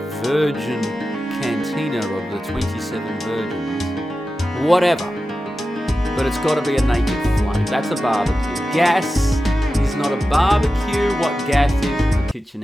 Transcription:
Already playing: D#3 G#3 C#4 D#4 F4 G#4 A#4 C#5 F5
0.12 D#3
0.24 C#4, open hi-hat
0.41 F4
0.54 D#3 A#3
0.71 F3
0.83 G#3, open hi-hat
1.00 D#3
1.13 C#4
1.30 D#4
1.43 F4, open hi-hat
1.60 D#3
1.73 A#3 C#4
1.89 F4
2.02 D#3, open hi-hat
2.19 F3
2.28 G#3 D#5
2.33 G#3
2.48 D#3, udu
2.61 A#3 C#4, open hi-hat, udu
2.78 D#4
2.91 A#3 F4
3.08 D#3
3.20 C#4, open hi-hat
3.38 F4
3.50 D#3 C#4
3.67 F3
3.80 G#3, open hi-hat, udu
3.97 D#3
4.10 C#4
4.27 D#4
4.39 B3 F4, open hi-hat, udu
4.57 D#3
4.69 A#3 C#4
4.87 F4
4.99 G#3 G#4, open hi-hat
5.16 D#3
5.29 A#3
5.46 G#3
5.59 A#3 G#4, open hi-hat
5.76 D#4
5.88 G#1 G#3 B3, kick, open hi-hat, shaker
6.05 D#3, shaker
6.18 C#4, kick, shaker
6.35 D#4, open hi-hat, shaker
6.48 F#4, open hi-hat, shaker
6.65 D#3, open hi-hat, shaker
6.78 G#1 C#4, shaker
6.94 F#4, kick, open hi-hat, shaker
7.07 D#3 D#4, snare, open hi-hat, shaker
7.24 G#1 F#3, open hi-hat
7.37 G#3, kick, udu, shaker
7.54 G#2 D#3, open hi-hat, shaker
7.67 C#4, open hi-hat, shaker
7.83 D#4, open hi-hat, shaker
7.97 A#3 F#4, shaker
8.13 D#3, open hi-hat, shaker
8.26 G#1 B3 C#4, kick, open hi-hat, shaker
8.43 F#4, shaker
8.56 D#3, shaker
8.73 F#3, open hi-hat, shaker
8.86 G#3, open hi-hat, shaker
9.02 D#3, open hi-hat, shaker
9.15 G#1 C#4, udu, shaker
9.32 D#4, kick, open hi-hat, shaker
9.45 G#1 D#4 F#4, snare, open hi-hat, shaker
9.62 D#3, open hi-hat
9.75 G#1 G#3 C#4, shaker
9.91 F#4, open hi-hat, shaker
10.04 D#3, open hi-hat, shaker
10.21 F#3, kick, open hi-hat, shaker
10.34 C#2 G#3 A#3, shaker
10.50 C#2 D#3, open hi-hat, shaker
10.63 G#1 B3 C#4, kick, open hi-hat, shaker
10.80 D#4, shaker
10.93 F#4, kick, shaker
11.10 D#3, open hi-hat, shaker
11.23 C#4, open hi-hat, shaker
11.39 F#4, open hi-hat, shaker
11.52 G#1 D#3 C#4, shaker
11.69 F#3, kick, open hi-hat, shaker
11.82 G#3 D#4, snare, open hi-hat, shaker
11.99 G#1 D#3, open hi-hat
12.11 G#3 C#4, kick, udu, shaker
12.28 D#4

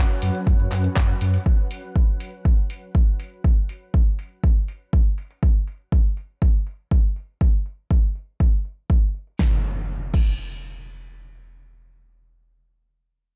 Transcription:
Already playing: F#3 C#4 B4 F#5
0.10 closed hi-hat
0.22 F#2, open hi-hat
0.35 closed hi-hat
0.47 F#2, kick, closed hi-hat
0.59 F#2, closed hi-hat
0.72 F#2, clap, open hi-hat
0.84 closed hi-hat
0.96 F#2, kick, clap, closed hi-hat
1.09 closed hi-hat
1.21 F#2, open hi-hat
1.34 open hi-hat
1.46 kick
1.71 open hi-hat
1.96 kick
2.20 open hi-hat
2.45 kick
2.70 open hi-hat
2.95 kick
3.20 open hi-hat
3.44 kick
3.69 open hi-hat
3.94 kick
4.19 open hi-hat
4.44 kick
4.68 open hi-hat
4.93 kick
5.18 open hi-hat
5.31 open hi-hat
5.43 kick
5.67 open hi-hat
5.92 kick
6.17 open hi-hat
6.42 kick
6.67 open hi-hat
6.91 kick
7.16 open hi-hat
7.41 kick
7.66 open hi-hat
7.91 kick
8.15 open hi-hat
8.40 kick
8.65 open hi-hat
8.90 kick
9.15 open hi-hat
9.27 open hi-hat
9.39 kick, snare, impact
10.14 kick, crash

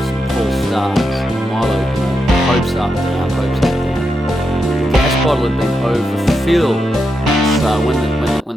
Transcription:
Already playing: C2 C4 E4 G4 C5 E5 G5
0.00 G3
0.28 C2 G3 C4 E4 G4 C5 E5, open hi-hat
0.62 G2, snare, open hi-hat
0.96 C2 G4 C5 E5, snare, open hi-hat
1.28 A2 G3 C4 E4 C5, open hi-hat
1.62 C2 G3 C4 E4 G4 C5 E5, open hi-hat
1.94 C2 G3 C4 E4 C5, open hi-hat
2.28 F1 F2 C3 F3 A3 C4 F4 A4 C5 F5, kick, open hi-hat
2.61 C4 F4 C5, open hi-hat
2.95 F1 A3 C4 F4 A4 C5 F5, open hi-hat
3.29 C2, open hi-hat
3.62 F1 A4 C5 F5, snare, open hi-hat
3.94 D2 C4 F4 C5, open hi-hat
4.27 F1 A3 C4 F4 A4 C5 F5, open hi-hat
4.61 D2 C4 F4 C5, open hi-hat
4.94 C2 C3 E3 G3 C4 C#4 E4 F4 G4 G#4 C5 E5 F5, kick, open hi-hat
5.17 C4 E4 G4 E5
5.27 G3 C4 E4 C5, open hi-hat
5.60 C2 G3 C4 E4 G4 C5 E5, open hi-hat
5.94 G2, open hi-hat
6.27 C2 G4 C5 D5, snare, open hi-hat
6.59 A2 G3 C4 E4 C5, open hi-hat
6.93 C2 G3 C4 E4 G4 C5 D5, open hi-hat
7.27 D2 D3 A3 D4 F4 A4 D5 F5, open hi-hat
7.59 D2 D3 A3 D4 F4 A4, open hi-hat
7.92 D4 F4 A4, open hi-hat
8.25 D2 A3 D4 F4 A4 D5 F5, open hi-hat

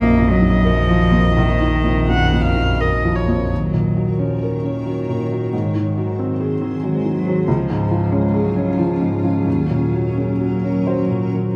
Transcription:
Already playing: A#1 F2 F#2 D#3 A#3 D#4 A#4 D#5
0.19 F2
0.31 F#3
0.41 D#4
0.64 F3 A#4
0.89 F3
1.12 F2
1.37 A#1 D#3
1.61 D#4
1.84 F2
2.09 F#2 F#5
2.33 F2
2.45 F5
2.56 D#4
2.80 A#4 D#5
3.04 F3
3.15 C#5
3.28 F2
3.51 D#2 D#3 F#3 A#4 C#5
3.74 A#2
3.97 F#3
4.18 F3 C#4
4.43 A#4
4.52 D#3
4.64 C#4
4.86 F#3
5.09 A#2
5.32 F#3
5.51 G#2 G#4 C5
5.75 D#3
5.97 F#3
6.19 C4
6.40 G#4
6.61 C4
6.83 F#3 G#3
7.05 D#3
7.15 F#3
7.27 F#3
7.47 C#2 F3 C#4 F4
7.70 G#2
7.91 F3
8.11 G#3 C#4
8.34 G#4
8.44 F#3
8.56 C#4
8.77 F3
9.01 G#2
9.11 G#3
9.24 F3
9.46 D#2 F#3 A#4
9.71 A#2
9.94 F#3
10.17 C#4
10.41 F#4
10.63 C#4
10.87 F#3 C5
11.11 A#2
11.35 F#3

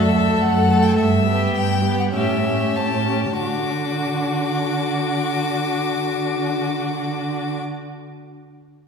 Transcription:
Already playing: F#2 A3 A4 E5
0.15 A3 A4
0.42 F#2 F#5
0.70 A3 A4
0.83 G5
0.96 G2 E5
1.26 B3 G4
1.55 G2 G5
1.84 B3 G4
1.99 F#5
2.13 A2 C#4 G4 E5
2.43 C#4 G4
2.74 A2 A5
3.06 C#4 G4
3.38 D3 D4 D6
3.42 F#4

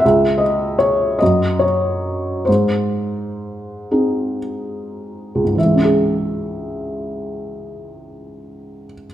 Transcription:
0.00 E5
0.05 C#2
0.38 D#5
0.79 C#5
1.19 F#2 D#5
1.59 C#5
2.45 G#2 C5
3.91 C4 D#4 G#4
5.35 C#2
5.45 G#2
5.55 E3 E5
5.65 G#3
5.75 C#4
5.85 G#4

